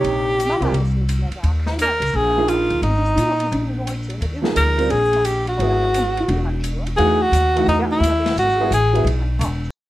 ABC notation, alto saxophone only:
X:1
M:4/4
L:1/8
Q:"Swing" 1/4=173
K:Ebdor
V:1 name="Alto saxophone"
=G4- G z3 | z2 B2 A2 F2 | E6 z2 | z2 B2 A2 =G _G- |
G6 z2 | [K:C#m] G F3 D E3 | F2 G2 z4 |]